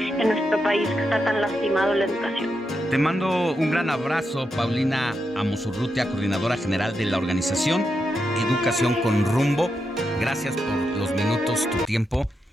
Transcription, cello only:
0.10 0.26 C#4 medium
0.25 0.72 D#4 medium
0.70 0.87 F4 medium
0.86 1.46 C#4 medium
1.48 2.04 C#4 medium
2.09 2.51 A#3 medium
6.96 7.37 C4 medium
7.41 7.57 C#4 medium
7.55 8.17 D#4 medium
8.16 9.37 F4 loud
10.61 11.02 C4 medium
11.05 11.18 C#4 medium
11.21 11.67 D#4 medium
11.65 11.82 F4 medium
11.80 11.85 D#4 medium

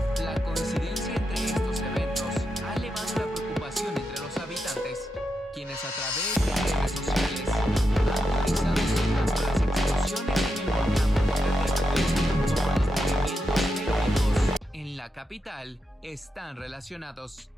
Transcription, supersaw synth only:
0.00 4.72 F#2 medium
0.00 4.72 F#3 medium
0.00 4.72 A3 medium
0.00 4.72 G#5 medium
6.36 14.57 F#3 medium
6.36 14.57 C#4 medium
6.36 14.57 G#4 medium
6.36 9.55 A4 medium
9.57 12.75 C#5 medium
12.77 14.57 A4 medium

